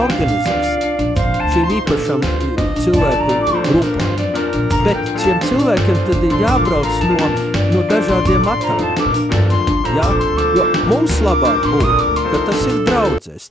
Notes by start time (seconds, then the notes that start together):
Already playing: C2 C4 D#4 F4 C5
0.00 G5
0.10 D4 F5, snare, closed hi-hat
0.19 A#2
0.27 D4, closed hi-hat, shaker
0.45 D2 F4 D5, snare, closed hi-hat
0.63 F4, closed hi-hat
0.72 C2
0.81 D4, closed hi-hat
0.98 A#1 D4, closed hi-hat
1.15 A#1 C4 C5 F5, kick, closed hi-hat, shaker
1.34 closed hi-hat
1.39 D2 A5
1.52 F4, closed hi-hat
1.63 C6
1.70 C2 D#4, closed hi-hat
1.86 D4 A4, snare, closed hi-hat
1.97 A#2
2.05 D4, closed hi-hat, shaker
2.22 D2 F4 C5, snare, closed hi-hat
2.40 F4, closed hi-hat
2.49 C2
2.57 D4 D#5, kick, snare, closed hi-hat, shaker
2.76 A#1 D4, closed hi-hat, shaker
2.93 A#1 D4 D5 A5, kick, closed hi-hat, shaker
3.00 A#2 F3 A4 D5
3.11 closed hi-hat, shaker
3.19 A1 A#5
3.27 A#2 F3 F4 A4 D5, closed hi-hat
3.41 D6
3.46 F2 D#4, closed hi-hat, shaker
3.53 A#2 F3 A4 C5
3.64 D4 C5, snare, closed hi-hat
3.74 A#2
3.82 D4 A#4, snare, closed hi-hat, shaker
4.00 G2 F4 C5, snare, closed hi-hat
4.17 F4 D5, snare, closed hi-hat
4.27 F2
4.34 A#2 F3 D4 A#4 D5, snare, closed hi-hat
4.53 A#1 D4, closed hi-hat
4.70 A#1 D4 A#5, kick, closed hi-hat, shaker
4.78 A#2 F3 A4 F5
4.88 snare, closed hi-hat, shaker
4.94 G5
4.98 A1
5.06 F4, closed hi-hat
5.14 A#2 F3 A4 F5 A5
5.22 F2 A#2 F3 D#4 A4 F5, closed hi-hat, shaker
5.41 D4 C5, snare, closed hi-hat
5.51 A#2
5.59 D4 D5, closed hi-hat, shaker
5.76 G2 A#2 F3 F4 A4 C5 D5, snare, closed hi-hat
5.95 F4, snare, closed hi-hat
6.04 F2
6.12 D4, kick, closed hi-hat
6.29 A#1 A#2 F3 D4 A4 D5 C6, closed hi-hat
6.47 A#1 D4 A#4 D6, kick, closed hi-hat, shaker
6.56 A#2 F3 A4 F5
6.64 C6, closed hi-hat, shaker
6.75 A1
6.82 A#2 F3 F4 A4 F5 A#5, closed hi-hat
7.00 F2 D#4 A5, closed hi-hat
7.09 A#2 F3 A#4 F5
7.18 D4 A5, snare, closed hi-hat
7.28 A#2
7.36 D4, snare, closed hi-hat, shaker
7.54 G2 F4 D5, snare, closed hi-hat
7.72 F4, snare, closed hi-hat
7.81 F2
7.88 A#2 F3 D4 A4 C5, closed hi-hat
8.07 A#1 D4 C6, snare, closed hi-hat
8.25 A#1 D4 D6, kick, closed hi-hat, shaker
8.32 A#2 F3 A4 D5
8.44 C6, closed hi-hat, shaker
8.52 A1
8.61 F4 C5 A#5, closed hi-hat, shaker
8.68 A#2 F3 A4 D5
8.77 F2 A#2 F3 D#4 A4 F5, closed hi-hat
8.81 A5
8.96 D4 A#4 D6, snare, closed hi-hat
9.06 A#2
9.14 D4, closed hi-hat, shaker
9.29 G2 A#2 F3 F4 A4 D5, snare, closed hi-hat
9.50 F4 C6, snare, closed hi-hat
9.59 F2
9.67 D4, kick, closed hi-hat
9.83 A#1 A#2 F3 D4 A4 C5 A#5, closed hi-hat
9.97 G#4
10.01 A#1 C4 A4 D6, kick, closed hi-hat, shaker
10.09 A#2 F3 A4 C5
10.18 C6, closed hi-hat, shaker
10.30 D2
10.36 A#2 F3 F4 A4 C5 D6, closed hi-hat
10.56 C2 D#4, closed hi-hat, shaker
10.63 A#2 F3 F4 C5
10.74 D4 A#4, snare, closed hi-hat
10.83 A#2
10.91 D4, closed hi-hat, shaker
11.09 D2 F4, snare, closed hi-hat
11.27 F4 D6, closed hi-hat
11.36 C2
11.44 A#2 F3 D4 F4 C5, closed hi-hat
11.62 A#1 D4 C6, snare, closed hi-hat
11.80 A#1 C4 D#6, kick, closed hi-hat, shaker
11.88 A#2 F3 A4 D5
11.99 D6, closed hi-hat, shaker
12.07 D2
12.16 F4 C6, closed hi-hat
12.24 A#2 F3 A4 C5
12.33 C2 A#2 F3 D#4 A4 C5, closed hi-hat, shaker
12.51 D4 A4, snare, closed hi-hat
12.61 A#2
12.69 D4, closed hi-hat, shaker
12.86 D2 A#2 F3 F4 A4 C5, snare, closed hi-hat
13.04 F4, snare, closed hi-hat
13.14 C2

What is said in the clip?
organizēsim šīm īpašām cilvēku grupām bet šiem cilvēkiem tad ir jābrauc no, no dažādiem attālumiem. Mm. Ja? Jo mums labāk būtu, ka tas ir draudzēs,